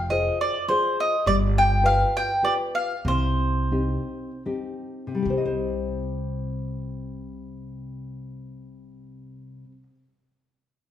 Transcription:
0.00 0.28 F1 medium
0.10 0.57 F4 soft
0.10 0.57 G#4 soft
0.10 0.57 C5 soft
0.10 0.38 D#5 medium
0.41 0.67 D5 medium
0.68 1.15 F4 soft
0.68 1.15 G#4 soft
0.68 0.96 C5 medium
0.68 1.15 C5 soft
1.00 1.25 D#5 medium
1.26 2.02 G1 medium
1.26 1.82 G3 medium
1.26 1.35 D5 loud
1.58 1.83 G5 loud
1.82 2.30 F4 soft
1.82 2.30 G4 soft
1.82 2.31 B4 soft
1.82 2.13 F5 medium
2.17 2.43 G5 loud
2.42 2.93 F4 soft
2.42 2.93 G4 soft
2.42 2.93 B4 medium
2.42 2.53 D5 medium
2.75 3.07 F5 medium
3.05 3.96 C2 medium
3.05 3.70 C3 medium
3.05 4.43 C5 loud
3.71 4.30 C4 soft
3.71 4.30 D#4 soft
3.71 4.31 G4 soft
4.45 5.10 C4 soft
4.45 5.10 D#4 soft
4.45 5.10 G4 soft
5.07 9.64 C3 medium
5.15 9.71 G3 medium
5.22 9.82 C2 medium
5.22 5.37 G4 medium
5.30 5.45 C5 soft
5.38 9.94 D#5 soft
5.45 10.02 C5 medium

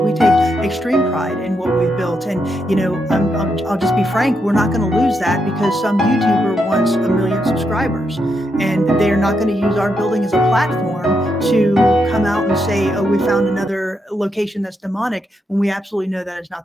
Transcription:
0.00 0.13 D#3 medium
0.00 0.14 F#4 medium
0.20 0.50 E2 medium
0.20 0.51 E3 medium
0.20 0.56 F#5 loud
0.57 0.76 B3 soft
0.57 0.77 E4 soft
0.57 0.77 G#4 soft
0.57 0.93 E5 medium
0.93 1.23 F#2 medium
0.93 1.23 F#3 medium
0.93 1.28 D#5 loud
1.29 1.49 A#3 soft
1.29 1.49 E4 soft
1.29 1.49 F#4 soft
1.29 1.65 C#5 medium
1.65 1.96 B1 medium
1.65 1.95 B2 medium
1.65 2.74 B4 medium
2.01 2.21 B3 soft
2.01 2.21 D#4 soft
2.01 2.22 F#4 soft
2.35 2.67 F#1 medium
2.35 2.66 F#2 medium
2.72 3.01 D#2 medium
2.72 3.02 D#3 medium
2.93 3.09 C#5 medium
3.10 3.40 E2 medium
3.10 3.40 E3 medium
3.10 3.31 E5 medium
3.33 3.47 D#5 medium
3.47 3.67 B3 soft
3.47 3.67 E4 soft
3.47 3.67 G#4 soft
3.47 3.83 E5 medium
3.81 4.12 B1 medium
3.81 4.12 B2 medium
3.81 4.12 F#5 medium
4.12 4.18 G#5 medium
4.17 4.38 C#4 soft
4.17 4.38 D#4 soft
4.17 4.38 A4 soft
4.17 4.54 A5 medium
4.54 4.84 E2 medium
4.54 4.85 E3 medium
4.92 5.11 B3 soft
4.92 5.11 E4 soft
4.92 5.11 G#4 soft
4.92 5.27 F#5 medium
5.26 5.57 G#1 medium
5.26 5.57 G#2 medium
5.26 5.62 G#5 medium
5.63 5.83 B3 soft
5.63 5.83 E4 soft
5.63 5.83 B4 soft
5.63 5.99 B5 medium
5.99 6.29 A1 medium
5.99 6.29 A2 medium
5.99 6.20 G#5 loud
6.21 6.56 F#5 medium
6.35 6.55 C#4 soft
6.35 6.55 E4 soft
6.35 6.56 A4 soft
6.57 6.72 E5 loud
6.71 7.02 A#1 medium
6.71 7.02 A#2 medium
6.71 6.91 A#3 soft
6.71 6.92 E4 soft
6.71 6.92 G4 soft
6.71 6.92 D#5 loud
6.93 7.29 C#5 medium
7.08 7.38 B1 medium
7.08 7.39 B2 medium
7.08 7.28 A3 soft
7.08 7.29 D#4 soft
7.08 7.29 F#4 soft
7.31 7.44 D#5 medium
7.45 7.75 E2 medium
7.45 7.75 E3 medium
7.45 8.53 E5 medium
7.81 8.08 D#2 medium
7.81 8.07 D#3 medium
8.17 8.43 C#2 medium
8.17 8.43 C#3 medium
8.53 8.79 D#2 soft
8.53 8.80 D#3 medium
8.75 8.88 D#4 soft
8.75 8.89 B4 medium
8.88 9.18 E2 medium
8.88 9.19 E3 medium
8.88 9.08 F#4 medium
8.88 9.09 D#5 medium
9.10 9.24 E4 medium
9.10 9.24 C#5 medium
9.25 9.45 G#3 soft
9.25 9.45 B3 soft
9.25 9.46 E4 soft
9.25 9.59 G#4 medium
9.25 9.61 D#5 medium
9.62 9.92 B1 medium
9.62 9.92 B2 medium
9.62 9.96 G#4 medium
9.62 9.97 E5 medium
9.96 10.16 G#3 soft
9.96 10.17 B3 soft
9.96 10.17 E4 soft
9.96 10.30 B4 medium
9.96 10.32 G#5 medium
10.32 10.63 B1 medium
10.32 10.63 B2 medium
10.32 10.67 A4 medium
10.32 10.69 F#5 medium
10.69 10.88 D#3 soft
10.69 10.88 A3 soft
10.69 10.89 C#4 soft
10.69 11.03 F#4 medium
10.69 11.05 C#5 medium
11.04 11.35 F#1 medium
11.04 11.35 F#2 medium
11.04 11.24 F#4 medium
11.04 11.25 D#5 medium
11.25 11.40 E4 medium
11.25 11.40 C#5 medium
11.40 11.60 D#3 soft
11.40 11.60 A3 soft
11.40 11.61 C#4 medium
11.40 11.61 D#4 soft
11.40 11.61 B4 medium
11.76 12.07 E2 medium
11.76 12.07 E3 medium
11.76 12.11 B4 medium
11.76 12.12 F#5 loud
12.13 12.33 E3 soft
12.13 12.33 G#3 soft
12.13 12.33 B3 soft
12.13 12.33 G#4 soft
12.13 12.34 E5 medium
12.34 12.49 E4 medium
12.34 12.49 C#5 medium
12.49 12.80 F#1 medium
12.49 12.80 F#2 medium
12.49 12.83 F#4 medium
12.49 12.85 D#5 medium
12.85 13.05 E3 soft
12.85 13.05 F#3 soft
12.85 13.05 A#3 soft
12.85 13.05 E4 medium
12.85 13.06 C#5 medium
13.05 13.20 C#4 medium
13.05 13.20 A#4 medium
13.19 13.51 B1 medium
13.19 13.51 B2 medium
13.19 13.68 D#4 medium
13.19 13.68 B4 medium
13.58 13.68 D#3 soft
13.58 13.68 F#3 soft
13.58 13.68 B3 soft

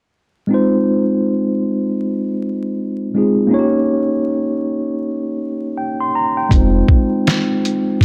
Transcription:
0.47 3.08 G#3 medium
0.47 3.09 C4 medium
0.47 3.09 D#4 medium
0.52 3.10 F4 medium
0.52 3.11 C5 medium
3.14 3.52 G#3 medium
3.14 3.52 C4 soft
3.14 3.50 D#4 soft
3.14 3.51 F4 soft
3.14 3.53 G#4 medium
3.47 6.45 A#3 medium
3.47 6.46 C#4 medium
3.47 6.47 D#4 medium
3.52 3.59 F4 medium
3.52 6.49 C#5 medium
3.59 6.51 G4 medium
5.78 5.98 G5 medium
6.00 6.14 C6 medium
6.15 6.35 A#5 medium
6.37 6.72 G5 medium
6.49 6.82 F1 loud
6.49 8.05 G#3 medium
6.49 8.05 C4 medium
6.49 8.05 D#4 medium
6.49 kick medium
6.49 closed hi-hat medium
6.54 8.05 F4 medium
6.54 8.05 C5 medium
6.88 kick medium
7.27 snare medium
7.27 closed hi-hat medium
7.65 closed hi-hat soft
8.01 kick medium

